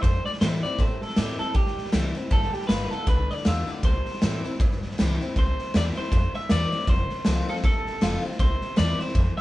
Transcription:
0.02 upright bass F2, steel-string acoustic guitar G2, clean electric guitar C5, kick, snare
0.25 clean electric guitar D5, muted upright bass stroke, snare
0.33 snare
0.41 upright bass A2, steel-string acoustic guitar E3 G3 C4 E4, clean electric guitar C5, snare, hi-hat pedal
0.63 steel-string acoustic guitar C4 E4, clean electric guitar D5, muted upright bass stroke, snare
0.78 upright bass A2, steel-string acoustic guitar C3, clean electric guitar C5, kick, snare
1.01 clean electric guitar A4, muted upright bass stroke, snare
1.09 snare
1.16 upright bass A2, steel-string acoustic guitar E3 G3 C4 E4, clean electric guitar G4, snare, hi-hat pedal
1.39 steel-string acoustic guitar C4 E4, clean electric guitar A4, muted upright bass stroke, snare
1.54 upright bass E2, steel-string acoustic guitar G2, clean electric guitar G4, kick, snare
1.67 snare
1.77 upright bass A1, snare
1.85 snare
1.92 upright bass C2, steel-string acoustic guitar E3 G3 C4 E4, snare, hi-hat pedal
2.15 steel-string acoustic guitar C4 E4, muted upright bass stroke, snare
2.31 upright bass G1, steel-string acoustic guitar G3, clean electric guitar A4, kick, snare
2.42 snare
2.53 clean electric guitar G4, muted upright bass stroke, snare
2.62 snare
2.67 upright bass G1, steel-string acoustic guitar G3 B3 F4, clean electric guitar B4, snare, hi-hat pedal
2.91 steel-string acoustic guitar B3 F4, clean electric guitar A4, muted upright bass stroke, snare
3.07 upright bass C2, steel-string acoustic guitar D3, clean electric guitar B4, kick, snare
3.30 clean electric guitar D5, muted upright bass stroke, snare
3.37 snare
3.45 upright bass E2, steel-string acoustic guitar G3 B3 F4, clean electric guitar E5, snare, hi-hat pedal
3.67 steel-string acoustic guitar B3 F4, clean electric guitar D5, muted upright bass stroke, snare
3.83 upright bass C2, steel-string acoustic guitar C3, clean electric guitar C5, kick, snare
4.05 muted upright bass stroke, snare
4.14 snare
4.22 upright bass A2, steel-string acoustic guitar E3 G3 C4 E4, snare, hi-hat pedal
4.44 steel-string acoustic guitar C4 E4, muted upright bass stroke, snare
4.60 upright bass E2, steel-string acoustic guitar G2, kick, snare
4.72 snare
4.82 upright bass A1, snare
4.91 snare
4.98 upright bass C2, steel-string acoustic guitar E3 G3 C4 E4, snare, hi-hat pedal
5.21 steel-string acoustic guitar C4 E4, muted upright bass stroke, snare
5.36 upright bass C2, steel-string acoustic guitar C3, clean electric guitar C5, kick, snare
5.59 muted upright bass stroke, snare
5.74 upright bass E2, steel-string acoustic guitar E3 G3 C4 E4, clean electric guitar D5, snare, hi-hat pedal
5.95 steel-string acoustic guitar C4 E4, clean electric guitar C5, muted upright bass stroke, snare
6.04 snare
6.11 upright bass F2, steel-string acoustic guitar G2, kick, snare
6.34 clean electric guitar E5, muted upright bass stroke, snare
6.49 upright bass E2, steel-string acoustic guitar E3 G3 C4 E4, clean electric guitar D5, snare, hi-hat pedal
6.71 steel-string acoustic guitar C4 E4, muted upright bass stroke, snare
6.79 snare
6.87 upright bass F1, steel-string acoustic guitar F2, clean electric guitar C5, kick, snare
7.10 muted upright bass stroke, snare
7.25 upright bass C2, steel-string acoustic guitar F3 A3 C4 F4, snare, hi-hat pedal
7.48 steel-string acoustic guitar C4 F4, clean electric guitar A4, muted upright bass stroke, snare
7.56 snare
7.64 upright bass A1, steel-string acoustic guitar C3, clean electric guitar A4, kick, snare
7.86 upright bass A1, snare
8.01 upright bass F1, steel-string acoustic guitar F3 A3 C4 F4, snare, hi-hat pedal
8.22 steel-string acoustic guitar C4 F4, muted upright bass stroke, snare
8.31 snare
8.39 upright bass C2, steel-string acoustic guitar C3, clean electric guitar C5, kick, snare
8.61 muted upright bass stroke, snare
8.76 upright bass E2, steel-string acoustic guitar E3 G3 C4 E4, clean electric guitar D5, snare, hi-hat pedal
8.99 steel-string acoustic guitar C4 E4, clean electric guitar C5, muted upright bass stroke, snare
9.07 snare
9.14 upright bass F2, steel-string acoustic guitar E3, kick, snare
9.37 snare

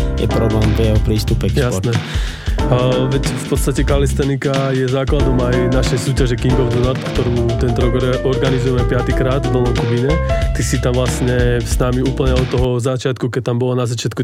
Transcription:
Already playing: upright bass C2, grand piano G3 C4 D4 E4 A#4
0.18 closed hi-hat, shaker
0.29 grand piano G3 C4 D4 E4 G4, closed hi-hat, shaker
0.50 upright bass C2, closed hi-hat, shaker
0.62 snare, closed hi-hat, low conga, shaker
0.84 closed hi-hat, high conga, shaker
0.95 kick, closed hi-hat, high conga, low conga, shaker
1.16 upright bass A#1, closed hi-hat, shaker
1.28 upright bass C2, kick, closed hi-hat, shaker
1.49 closed hi-hat, high conga, shaker
1.61 closed hi-hat, shaker
1.83 closed hi-hat, high conga, shaker
1.93 snare, closed hi-hat, shaker
2.14 kick, closed hi-hat, shaker
2.27 closed hi-hat, low conga, shaker
2.46 kick, closed hi-hat, high conga, shaker
2.58 upright bass F1, grand piano G3 C4 D4 D#4 A4, kick, closed hi-hat, shaker
2.79 closed hi-hat, shaker
2.90 grand piano G3 C4 D4 D#4 A4, closed hi-hat, shaker
3.12 upright bass G1, closed hi-hat, shaker
3.23 snare, closed hi-hat, low conga, shaker
3.45 closed hi-hat, high conga, shaker
3.56 kick, closed hi-hat, high conga, low conga, shaker
3.77 upright bass A1, closed hi-hat, shaker
3.88 upright bass C2, kick, closed hi-hat, shaker
4.09 closed hi-hat, high conga, shaker
4.22 closed hi-hat, shaker
4.44 closed hi-hat, high conga, shaker
4.54 snare, closed hi-hat, shaker
4.75 closed hi-hat, shaker
4.88 closed hi-hat, low conga, shaker
5.07 kick, closed hi-hat, high conga, shaker
5.19 upright bass A#1, grand piano F3 C4 D4 E4 A4, kick, closed hi-hat, shaker
5.39 closed hi-hat, shaker
5.51 grand piano F3 C4 D4 E4 C5, closed hi-hat, shaker
5.72 upright bass A1, closed hi-hat, shaker
5.84 snare, closed hi-hat, low conga, shaker
6.06 closed hi-hat, high conga, shaker
6.17 kick, closed hi-hat, high conga, low conga, shaker
6.38 upright bass C2, closed hi-hat, shaker
6.49 upright bass G2, grand piano G3 A3 D4 F4 A4, kick, snare, closed hi-hat, shaker
6.56 grand piano A#4
6.71 snare, closed hi-hat, high conga, shaker
6.83 upright bass A2, closed hi-hat, shaker
6.95 snare
7.04 grand piano E4 C5, snare, closed hi-hat, high conga, shaker
7.15 upright bass G2, snare, closed hi-hat, shaker
7.27 mid tom
7.36 grand piano F4 D5, closed hi-hat, mid tom, shaker
7.48 upright bass D2, grand piano G4 E5, closed hi-hat, low conga, shaker
7.59 floor tom
7.68 grand piano A4 F5, closed hi-hat, floor tom, high conga, shaker
7.80 upright bass G1, grand piano F3 A#3 C4 A4 C5, kick, closed hi-hat, shaker
8.00 closed hi-hat, shaker
8.13 grand piano D5, closed hi-hat, shaker
8.33 grand piano A#4, closed hi-hat, shaker
8.45 snare, closed hi-hat, low conga, shaker
8.66 closed hi-hat, shaker
8.78 upright bass A1, grand piano G4, kick, closed hi-hat, high conga, low conga, shaker
8.99 grand piano G4, closed hi-hat, shaker
9.10 grand piano E4, kick, closed hi-hat, shaker
9.31 closed hi-hat, shaker
9.43 grand piano F3 A3 A#3 C4 F#4, closed hi-hat, shaker
9.65 upright bass A#1, grand piano G4, closed hi-hat, high conga, shaker
9.76 grand piano A#4, snare, closed hi-hat, shaker
9.97 closed hi-hat, shaker
10.09 upright bass C2, grand piano C5, closed hi-hat, low conga, shaker
10.29 grand piano E5, kick, closed hi-hat, high conga, shaker
10.41 kick, closed hi-hat, shaker
10.61 closed hi-hat, shaker
10.74 closed hi-hat, shaker
10.94 closed hi-hat, shaker
11.06 grand piano E3 A#3 D4, snare, closed hi-hat, low conga, shaker
11.28 closed hi-hat, shaker
11.39 upright bass A#1, kick, closed hi-hat, high conga, low conga, shaker
11.60 closed hi-hat, shaker
11.71 kick, closed hi-hat, shaker
11.93 closed hi-hat, shaker
12.04 grand piano E3 A#3 D4, closed hi-hat, shaker
12.26 upright bass C2, closed hi-hat, high conga, shaker
12.36 snare, closed hi-hat, shaker
12.58 kick, closed hi-hat, shaker

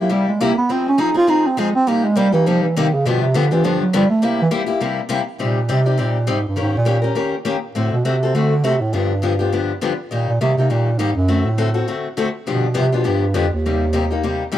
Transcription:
0.00 bass clarinet F#3
0.09 steel-string acoustic guitar C3 G3 A#3 E4 G4, bass clarinet G3
0.28 bass clarinet G#3
0.40 steel-string acoustic guitar C3 G3 A#3 E4 G4, bass clarinet A#3
0.58 bass clarinet B3
0.69 steel-string acoustic guitar F3 C4 D#4 G#4, bass clarinet C4
0.88 bass clarinet C#4
0.98 steel-string acoustic guitar F3 C4 D#4 G#4, bass clarinet D#4
1.14 steel-string acoustic guitar C4 D#4 G#4, bass clarinet F4
1.27 steel-string acoustic guitar F3 C4 D#4 G#4, bass clarinet D#4
1.47 bass clarinet C4
1.57 steel-string acoustic guitar F3 C4 D#4 G#4, bass clarinet G#3
1.75 bass clarinet C4
1.87 steel-string acoustic guitar C3 G3 A#3 D#4 G4, bass clarinet A#3
2.05 bass clarinet G#3
2.16 steel-string acoustic guitar C3 G3 A#3 D#4 G4, bass clarinet G3
2.32 bass clarinet E3, steel-string acoustic guitar A#3 D#4 G4
2.46 steel-string acoustic guitar C3 G3 A#3 D#4 G4, bass clarinet F3
2.63 bass clarinet E3
2.76 steel-string acoustic guitar C3 G3 A#3 D#4 G4, bass clarinet D#3
2.94 bass clarinet C#3
3.05 steel-string acoustic guitar G2 D3 F3 B3 D4 G4, bass clarinet B2
3.22 bass clarinet C3
3.34 steel-string acoustic guitar G2 D3 F3 B3 D4 G4, bass clarinet D3
3.51 bass clarinet E3, steel-string acoustic guitar F3 B3 D4 G4
3.64 steel-string acoustic guitar G2 D3 F3 B3 D4 G4, bass clarinet F3
3.81 bass clarinet F#3
3.93 steel-string acoustic guitar G2 D3 F3 B3 D4 G4, bass clarinet G3
4.10 bass clarinet A3
4.22 steel-string acoustic guitar C3 G3 A#3 E4 G4, bass clarinet A#3
4.42 bass clarinet E3
4.51 steel-string acoustic guitar C3 G3 A#3 E4 G4
4.66 steel-string acoustic guitar A#3 E4 G4
4.81 steel-string acoustic guitar C3 G3 A#3 E4 G4
5.09 steel-string acoustic guitar C3 G3 A#3 E4 G4
5.39 bass clarinet A#2, steel-string acoustic guitar C3 G3 C4 D#4 G4 D5
5.68 steel-string acoustic guitar C3 G3 C4 D#4 G4 D5, bass clarinet C3
5.86 steel-string acoustic guitar C4 D#4 G4 D5
5.97 bass clarinet A#2, steel-string acoustic guitar C3 G3 C4 D#4 G4 D5
6.27 bass clarinet G#2, steel-string acoustic guitar C3 G3 C4 D#4 G4 D5
6.48 bass clarinet G2
6.56 steel-string acoustic guitar D#3 A#3 C#4 G4 A#4
6.61 bass clarinet G#2
6.77 bass clarinet A#2
6.85 steel-string acoustic guitar D#3 A#3 C#4 G4 A#4
7.02 steel-string acoustic guitar C#4 G4 A#4
7.15 steel-string acoustic guitar D#3 A#3 C#4 G4 A#4
7.45 steel-string acoustic guitar D#3 A#3 C#4 G4 A#4
7.75 bass clarinet A2, steel-string acoustic guitar D3 A3 C4 F#4 A4
7.92 bass clarinet B2
8.05 bass clarinet C3, steel-string acoustic guitar D3 A3 C4 F#4 A4
8.23 steel-string acoustic guitar C4 F#4 A4
8.35 steel-string acoustic guitar D3 A3 C4 F#4 A4, bass clarinet D3
8.64 bass clarinet C3, steel-string acoustic guitar D3 A3 C4 F#4 A4
8.81 bass clarinet A2
8.93 steel-string acoustic guitar G2 D3 F3 B3 D4 G4, bass clarinet G2
9.22 steel-string acoustic guitar G2 D3 F3 B3 D4 G4
9.39 steel-string acoustic guitar F3 B3 D4 G4
9.52 steel-string acoustic guitar G2 D3 F3 B3 D4 G4
9.81 steel-string acoustic guitar G2 D3 F3 B3 D4 G4
10.11 bass clarinet A#2, steel-string acoustic guitar D#3 G3 A#3 D#4 G4
10.28 bass clarinet A#2
10.41 bass clarinet C3, steel-string acoustic guitar D#3 G3 A#3 D#4 G4
10.57 bass clarinet C3, steel-string acoustic guitar A#3 D#4 G4
10.70 bass clarinet A#2, steel-string acoustic guitar D#3 G3 A#3 D#4 G4
10.98 bass clarinet G#2, steel-string acoustic guitar D#3 G3 A#3 D#4 G4
11.15 bass clarinet F#2
11.28 steel-string acoustic guitar D3 A3 C4 F#4 A4
11.45 bass clarinet A2
11.58 steel-string acoustic guitar D3 A3 C4 F#4 A4
11.74 steel-string acoustic guitar C4 F#4 A4
11.88 steel-string acoustic guitar D3 A3 C4 F#4 A4
12.17 steel-string acoustic guitar D3 A3 C4 F#4 A4
12.47 steel-string acoustic guitar G2 D3 F3 B3 D4 G4, bass clarinet B2
12.74 steel-string acoustic guitar G2 D3 F3 B3 D4 G4, bass clarinet C3
12.92 bass clarinet B2, steel-string acoustic guitar F3 B3 D4 G4
13.04 steel-string acoustic guitar G2 D3 F3 B3 D4 G4, bass clarinet G2
13.34 bass clarinet F2, steel-string acoustic guitar G2 D3 F3 B3 D4 G4
13.53 bass clarinet D#2
13.66 steel-string acoustic guitar C3 G3 A#3 D#4 G4
13.93 steel-string acoustic guitar C3 G3 A#3 D#4 G4
14.11 steel-string acoustic guitar A#3 D#4 G4
14.23 steel-string acoustic guitar C3 G3 A#3 D#4 G4
14.52 steel-string acoustic guitar C3 G3 A#3 D#4 G4

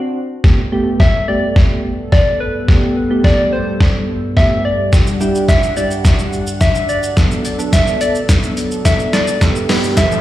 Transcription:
Already playing: synth keys C4 D4 F#4
0.44 analog synth pad G2 G3 B3 A4, synth keys A3 B3 G4, kick, snare
0.72 synth keys A3 B3 G4
1.00 soft synth lead E5, kick, snare
1.28 synth keys A3 B3 G4, soft synth lead D5
1.56 kick, snare
2.12 soft synth lead D5, kick, snare
2.40 soft synth lead B4
2.68 synth keys A3 B3 G4, kick, snare
3.10 synth keys A3 B3 G4
3.24 soft synth lead D5, kick, snare
3.53 soft synth lead C5
3.81 kick, snare
4.36 synth keys A3 B3 G4, soft synth lead E5, kick, snare
4.65 soft synth lead D5
4.92 synth keys G3 D4 E4 G4, analog synth pad D4 F#5, kick, snare, shaker
5.07 shaker
5.20 synth keys G3 D4 E4 G4, shaker
5.35 shaker
5.48 soft synth lead E5, kick, snare, shaker
5.63 shaker
5.76 synth keys G3 D4 E4 G4, soft synth lead D5, shaker
5.91 shaker
6.04 kick, snare, shaker
6.19 shaker
6.33 shaker
6.47 shaker
6.61 soft synth lead E5, kick, snare, shaker
6.75 shaker
6.89 soft synth lead D5, shaker
7.03 shaker
7.16 synth keys F#3 B3 D4 A4, analog synth pad F#3 B3 A4, kick, snare, closed hi-hat, shaker
7.31 shaker
7.45 closed hi-hat, shaker
7.59 synth keys F#3 B3 D4 A4, shaker
7.73 soft synth lead E5, kick, snare, closed hi-hat, shaker
7.87 shaker
8.01 soft synth lead D5, closed hi-hat, shaker
8.15 shaker
8.29 kick, snare, closed hi-hat, shaker
8.43 shaker
8.57 closed hi-hat, shaker
8.71 shaker
8.85 synth keys F#3 B3 D4 A4, soft synth lead E5, kick, snare, closed hi-hat, shaker
8.99 shaker
9.13 soft synth lead D5, snare, closed hi-hat, shaker
9.27 shaker
9.41 analog synth pad G2 G3, synth keys B3 G4 A4, kick, snare, closed hi-hat, riser, shaker
9.55 shaker
9.69 synth keys B3 G4 B4, snare, open hi-hat, shaker
9.83 shaker
9.97 soft synth lead E5, kick, snare, clap, closed hi-hat, shaker
10.11 shaker

